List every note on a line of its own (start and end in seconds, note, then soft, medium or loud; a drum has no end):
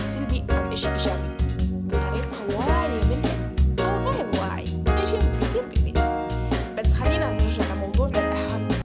0.00 0.22 G#1 loud
0.00 0.49 F3 medium
0.00 0.27 G#3 medium
0.00 0.49 G#3 medium
0.00 0.27 C#4 medium
0.00 2.65 C#4 medium
0.00 0.28 F4 medium
0.00 0.49 F4 medium
0.00 0.28 C#5 medium
0.29 0.46 G1 medium
0.29 kick medium
0.29 closed hi-hat medium
0.49 0.77 F#1 medium
0.49 2.67 F#3 medium
0.49 0.72 A#3 medium
0.49 2.67 A#3 medium
0.49 0.72 C#4 medium
0.49 0.72 F#4 medium
0.49 2.67 F#4 medium
0.49 0.72 C#5 medium
0.49 kick loud
0.49 closed hi-hat medium
0.83 1.27 C#2 medium
0.83 1.50 A#3 medium
0.83 1.51 C#4 medium
0.83 1.51 F#4 medium
0.83 1.51 D#5 medium
0.83 closed hi-hat medium
0.95 closed hi-hat medium
1.04 snare loud
1.04 closed hi-hat medium
1.39 1.56 A#1 medium
1.39 kick medium
1.39 closed hi-hat medium
1.49 closed hi-hat soft
1.59 1.86 F#2 medium
1.59 kick medium
1.59 closed hi-hat medium
1.92 2.23 C#2 medium
1.92 2.46 A#3 medium
1.92 2.46 C#4 medium
1.92 2.46 F#4 medium
1.92 2.46 A#4 medium
1.92 kick medium
1.92 closed hi-hat medium
2.15 snare soft
2.31 snare medium
2.48 2.57 F#1 medium
2.48 snare medium
2.58 2.67 E2 medium
2.58 snare medium
2.67 2.96 D#2 loud
2.67 7.01 F#3 medium
2.67 3.42 A#3 medium
2.67 7.01 A#3 medium
2.67 3.43 D#4 medium
2.67 8.82 D#4 medium
2.67 3.43 F#4 medium
2.67 7.01 F#4 medium
2.67 3.43 D#5 medium
2.67 kick loud
2.67 crash medium
3.02 3.46 A#1 medium
3.02 kick loud
3.02 closed hi-hat medium
3.13 closed hi-hat soft
3.23 snare loud
3.23 closed hi-hat medium
3.58 3.74 C2 medium
3.58 kick loud
3.58 closed hi-hat medium
3.78 4.13 A#1 medium
3.78 4.52 A#3 medium
3.78 4.53 D#4 medium
3.78 4.53 F#4 medium
3.78 4.53 C#5 medium
3.78 closed hi-hat loud
4.11 4.28 D#3 loud
4.11 closed hi-hat medium
4.32 4.59 F2 medium
4.32 snare loud
4.32 closed hi-hat loud
4.66 4.82 E2 medium
4.66 closed hi-hat medium
4.86 5.14 D#2 loud
4.86 5.61 A#3 medium
4.86 5.61 D#4 medium
4.86 5.62 F#4 medium
4.86 5.62 G#4 medium
4.86 kick loud
4.86 closed hi-hat medium
5.20 5.50 A#1 medium
5.20 kick loud
5.20 closed hi-hat medium
5.32 snare soft
5.41 snare loud
5.41 closed hi-hat medium
5.75 5.84 F#1 medium
5.75 kick loud
5.75 closed hi-hat medium
5.86 5.94 D#2 medium
5.95 6.23 D#3 medium
5.95 6.70 A#3 medium
5.95 6.70 D#4 medium
5.95 6.71 F#4 medium
5.95 6.71 F5 medium
5.95 kick medium
5.95 closed hi-hat loud
6.30 6.60 A#1 loud
6.30 closed hi-hat medium
6.51 snare loud
6.51 closed hi-hat medium
6.84 6.93 C2 medium
6.84 kick medium
6.84 closed hi-hat medium
6.94 7.03 A1 loud
7.04 7.32 G#1 loud
7.04 8.82 G#3 medium
7.04 7.79 C4 medium
7.04 8.82 C4 medium
7.04 7.79 D#4 medium
7.04 7.80 G#4 medium
7.04 8.82 G#4 medium
7.04 7.80 D#5 medium
7.04 kick loud
7.04 closed hi-hat medium
7.39 7.82 D#2 medium
7.39 kick loud
7.39 closed hi-hat medium
7.59 snare loud
7.59 closed hi-hat medium
7.94 8.15 F2 medium
7.94 kick loud
7.94 closed hi-hat medium
8.14 8.41 D#2 medium
8.14 8.82 C4 medium
8.14 8.82 D#4 medium
8.14 8.82 G#4 medium
8.14 8.82 D#5 loud
8.14 closed hi-hat loud
8.48 8.65 G#2 loud
8.48 closed hi-hat medium
8.69 8.82 A#1 loud
8.69 snare loud
8.69 closed hi-hat medium